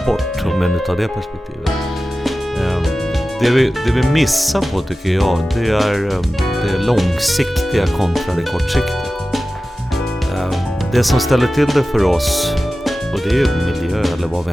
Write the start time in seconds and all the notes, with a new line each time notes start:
Already playing: C2 F#3 A3 C4 C5 D#5 E5
0.04 C5, shaker
0.19 C#5, muted fingered electric bass stroke, kick, closed hi-hat
0.34 C#2, closed hi-hat, shaker
0.50 C5
0.65 C#5
0.78 C5
1.09 G#4
1.65 C#2 B2 G#3 B3 D#4 E4 G#4 F#5, kick, crash, shaker
1.81 closed hi-hat, shaker
1.86 B5
1.96 G#4, closed hi-hat
2.11 closed hi-hat, shaker
2.25 snare, shaker
2.40 closed hi-hat, shaker
2.55 B1, open hi-hat, shaker
2.70 closed hi-hat, shaker
2.83 B3 D#4 E4 B4 C#5, kick, closed hi-hat, shaker
3.00 G#1, closed hi-hat, shaker
3.14 G#5, kick, snare, closed hi-hat
3.29 closed hi-hat, shaker
3.34 B5
3.44 B4, muted fingered electric bass stroke, snare, shaker
3.58 G#1, closed hi-hat, shaker
3.74 A4, snare, open hi-hat
3.87 A1, kick, closed hi-hat, shaker
4.01 B1 C#4 D4 F#4 A4, kick, closed hi-hat, shaker
4.18 closed hi-hat, shaker
4.32 E5, closed hi-hat
4.47 D2, closed hi-hat, shaker
4.61 snare, shaker
4.77 closed hi-hat, shaker
4.91 muted fingered electric bass stroke, open hi-hat, shaker
5.06 F#2, closed hi-hat, shaker
5.19 E2 B3 D4 F#4 G#4, kick, closed hi-hat, shaker
5.35 closed hi-hat, shaker
5.51 kick, snare, closed hi-hat
5.65 C#2, closed hi-hat, shaker
5.79 snare, shaker
5.93 closed hi-hat, shaker
6.09 G#1, snare, closed hi-hat
6.23 kick, closed hi-hat, shaker
6.33 C#5
6.37 A1 C#3 B3 C#4 E4 F#4 B4, kick, closed hi-hat, shaker
6.53 closed hi-hat, shaker
6.68 closed hi-hat
6.83 closed hi-hat, shaker
6.92 C5
6.97 C#5, snare, shaker
7.12 closed hi-hat, shaker
7.27 F#1 B4, open hi-hat, shaker
7.42 closed hi-hat, shaker
7.56 C#4 E4 F#4 B4, muted fingered electric bass stroke, kick, closed hi-hat, shaker
7.71 E2, closed hi-hat, shaker
7.87 G#4, kick, snare, closed hi-hat
8.01 closed hi-hat, shaker
8.15 A4 A5, muted fingered electric bass stroke, snare, shaker
8.30 E2, closed hi-hat, shaker
8.45 B4, snare, closed hi-hat
8.59 F#1, kick, closed hi-hat, shaker
8.73 E1 D4 F#4 G4 B4 F#5, kick, closed hi-hat, shaker
8.89 A5, closed hi-hat, shaker
9.04 closed hi-hat, shaker
9.13 B5
9.18 G1, closed hi-hat, shaker
9.33 A5, snare, shaker
9.48 closed hi-hat, shaker
9.63 muted fingered electric bass stroke, open hi-hat
9.77 B1, closed hi-hat, shaker
9.91 A1 C#4 E4 G4 A#4, kick, closed hi-hat, shaker
9.99 B4
10.07 closed hi-hat, shaker
10.22 E5, kick, snare, closed hi-hat, shaker
10.36 F#1 F#5, closed hi-hat, shaker
10.51 E5 G5, snare, shaker
10.65 C#5 A5, shaker
10.80 B4, mid tom, shaker
10.95 G4, floor tom, shaker
11.09 D2 C#3 A3 C#4 E4 F#4 A4, kick, crash, shaker
11.25 closed hi-hat, shaker
11.40 A4, closed hi-hat
11.53 closed hi-hat, shaker
11.67 snare, shaker
11.83 closed hi-hat, shaker
11.97 C#2 D5, closed hi-hat, shaker
12.13 closed hi-hat, shaker
12.26 C#3 E4 F#4 G#4, kick, closed hi-hat, shaker
12.35 A4
12.42 A1, closed hi-hat, shaker
12.57 kick, snare, closed hi-hat
12.71 closed hi-hat, shaker
12.86 C#5 E5, muted fingered electric bass stroke, snare, shaker
13.00 A1, closed hi-hat, shaker
13.16 B4, snare, closed hi-hat
13.30 A1, kick, closed hi-hat, shaker
13.44 B1 C#4 D#4 F#4 A4, kick, closed hi-hat, shaker
13.60 closed hi-hat, shaker
13.75 closed hi-hat
13.89 D#2, closed hi-hat, shaker
14.03 snare, shaker
14.19 closed hi-hat, shaker
14.33 muted fingered electric bass stroke, open hi-hat, shaker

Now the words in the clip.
bort mm. om man nu tar det perspektivet. Ehm, det vi, det vi missar på tycker jag, det är ehm, det långsiktiga kontra det kortsiktiga. Ehm, det som ställer till det för oss och det är miljö eller vad vi